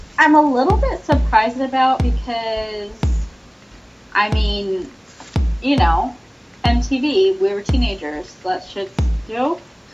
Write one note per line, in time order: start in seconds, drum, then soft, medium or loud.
0.12 shaker medium
0.25 shaker soft
0.42 shaker soft
0.70 kick loud
0.70 shaker medium
0.84 shaker medium
1.00 shaker soft
1.12 kick loud
1.28 shaker medium
1.42 shaker soft
1.58 shaker soft
1.87 shaker medium
2.00 kick loud
2.00 shaker soft
2.17 shaker soft
2.45 shaker medium
2.58 shaker soft
2.74 shaker soft
3.03 kick loud
3.17 shaker soft
3.33 shaker soft
3.62 shaker medium
3.75 shaker soft
3.91 shaker soft
4.20 shaker medium
4.32 kick loud
4.32 shaker soft
4.49 shaker soft
4.78 shaker medium
4.91 shaker soft
5.07 shaker soft
5.36 kick medium
5.36 shaker medium
5.50 shaker medium
5.66 shaker soft
5.78 kick medium
5.95 shaker medium
6.08 shaker soft
6.24 shaker soft
6.53 shaker medium
6.65 kick loud
6.65 shaker soft
6.82 shaker soft
7.11 shaker medium
7.24 shaker soft
7.40 shaker soft
7.69 kick loud
7.69 shaker medium
7.83 shaker medium
7.99 shaker soft
8.28 shaker medium
8.41 shaker soft
8.57 shaker soft
8.86 shaker medium
8.99 kick loud
8.99 shaker soft
9.15 shaker soft
9.44 shaker medium
9.58 shaker soft